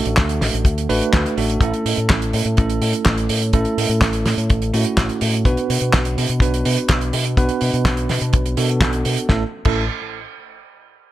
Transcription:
Already playing: A3 D4 F#4 A4
0.05 A1, closed hi-hat
0.17 D2, kick, snare, clap, closed hi-hat
0.29 closed hi-hat
0.41 A1, snare, open hi-hat
0.53 A1, closed hi-hat
0.65 D2, kick, closed hi-hat
0.78 closed hi-hat
0.89 A1 A3 D4 F#4 B4, open hi-hat
1.01 closed hi-hat
1.13 D2, kick, snare, clap, closed hi-hat
1.26 closed hi-hat
1.37 A1 A3 D4 F#4 A4, open hi-hat
1.50 closed hi-hat
1.61 A1 A3 C#4 E4 A4, kick, closed hi-hat
1.74 closed hi-hat
1.85 A2, open hi-hat
1.97 A2, closed hi-hat
2.10 A1, kick, snare, clap, closed hi-hat
2.22 closed hi-hat
2.33 A2, open hi-hat
2.45 A2, closed hi-hat
2.57 A1 A3 C#4 E4 A4, kick, closed hi-hat
2.70 closed hi-hat
2.81 A2, open hi-hat
2.93 closed hi-hat
3.05 A1, kick, snare, clap, closed hi-hat
3.18 closed hi-hat
3.29 A2, open hi-hat
3.41 closed hi-hat
3.53 A1 A3 C#4 E4 A4, kick, closed hi-hat
3.65 closed hi-hat
3.77 A2, open hi-hat
3.89 A2, closed hi-hat
4.01 A1, kick, snare, clap, closed hi-hat
4.13 closed hi-hat
4.25 A2, snare, open hi-hat
4.37 A2, closed hi-hat
4.50 A1, kick, closed hi-hat
4.62 closed hi-hat
4.73 A2 A3 C#4 E4 F#4, open hi-hat
4.85 closed hi-hat
4.97 A1, kick, snare, clap, closed hi-hat
5.09 closed hi-hat
5.21 A2, open hi-hat
5.34 closed hi-hat
5.45 B1 B3 D4 F#4 B4, kick, closed hi-hat
5.57 closed hi-hat
5.70 B2, open hi-hat
5.81 B2, closed hi-hat
5.93 B1, kick, snare, clap, closed hi-hat
6.05 closed hi-hat
6.17 B2, open hi-hat
6.29 B2, closed hi-hat
6.40 B1 B3 D4 F#4 B4, kick, closed hi-hat
6.54 closed hi-hat
6.65 B2, open hi-hat
6.77 closed hi-hat
6.88 B1, kick, snare, clap, closed hi-hat
7.01 closed hi-hat
7.13 B2, open hi-hat
7.24 closed hi-hat
7.37 B1 B3 D4 F#4 B4, kick, closed hi-hat
7.49 closed hi-hat
7.61 B2, open hi-hat
7.74 B2, closed hi-hat
7.85 B1, kick, snare, clap, closed hi-hat
7.97 closed hi-hat
8.09 B2, snare, open hi-hat
8.21 B2, closed hi-hat
8.33 B1, kick, closed hi-hat
8.46 closed hi-hat
8.57 B2 B3 D4 F#4 A4, open hi-hat
8.69 closed hi-hat
8.81 B1, kick, snare, clap, closed hi-hat
8.93 closed hi-hat
9.05 B2, open hi-hat
9.17 closed hi-hat
9.29 A1 A3 C#4 E4 A4, kick, snare
9.65 A1 A3 C#4 E4 A4, kick, crash

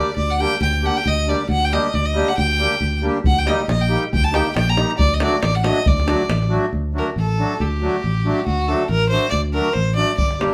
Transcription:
Already playing: D4 G4 D5
0.16 D2 D5
0.30 F#5
0.39 G3 A#3 D4 G4 G5
0.61 D2 G5
0.81 G3 A#3 D4 G4
0.86 F#5
0.97 G5
1.06 D2 D#5
1.26 G3 A#3 D4 G4 D5
1.49 D2 F#5
1.65 G5
1.71 G3 A#3 D4 G4 D#5
1.94 D2 D5
2.06 D#5
2.13 G3 A#3 D4 G4
2.28 F#5
2.38 D2 G5
2.59 G3 A#3 D4 G4
2.81 D2
3.01 G3 A#3 D4 G4
3.24 D2 F#5, davul low
3.39 G5
3.45 G3 A#3 D#4 G4 D#5, davul high
3.59 davul high
3.68 A#1 D#5, davul high
3.81 G5
3.88 G3 A#3 D#4 G4
4.13 D2 G5, davul low
4.24 A5
4.32 G3 A#3 D#4 G4 G5, davul high
4.47 davul high
4.56 A#1 G5, davul high
4.69 A#5, davul high
4.75 G3 A#3 D#4 G4, davul high
4.98 D2 D5, davul low
5.14 D#5
5.19 F#3 A3 D4 F#4 D5, davul high
5.33 davul high
5.42 A1 D5, davul high
5.55 F#5, davul high
5.63 F#3 A3 D4 F#4 D#5, davul high
5.86 D2 D5, davul low
6.00 davul high
6.06 F#3 A3 D4 F#4, davul high
6.21 davul high
6.29 A1, davul high
6.42 davul high
6.48 F#3 A3 D4 F#4
6.64 davul high
6.73 D2
6.93 F#3 A3 D4 F#4
6.98 A#4
7.16 A1 A4
7.37 F#3 A3 D4 F#4
7.60 D2 G4
7.80 F#3 A3 D4 F#4
8.04 A1
8.24 F#3 A3 D4 F#4
8.46 D2 F#4
8.68 F#3 A3 D4 F#4 A4
8.89 A1 A#4
9.10 F#3 A3 D4 F#4 C5
9.30 D2 D5
9.52 F#3 A3 D4 F#4 A#4
9.73 A1 C5
9.95 F#3 A3 D4 F#4 D5
10.18 G1 D5, davul low
10.31 davul high
10.39 G3 A#3 D4 G4, davul high

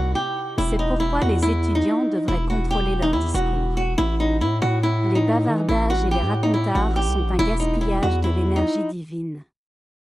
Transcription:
Already playing: C2 C3 E3 C4 F#4 C5
0.15 G4
0.58 E1 E4
0.79 D#4
1.00 E4
1.21 E2 F#4
1.42 E4
1.75 D#4
2.28 E1 E4
2.50 F#4
2.71 G4
3.02 D#4
3.13 E2 E4
3.34 E1 F#4
3.77 F#4
3.98 A1 E4
4.20 D#4
4.41 A2 E4
4.62 A2 F#4
4.83 E4
5.15 D#4
5.47 E3
5.69 A1 E4
5.90 F#4
6.11 G4
6.22 A2
6.43 D#4
6.54 E4
6.75 A1 F#4
6.96 G4
7.07 C2
7.23 A1
7.39 E1 E4
7.60 D#4
7.81 E4
8.03 E2 F#4
8.24 E4
8.56 D#4

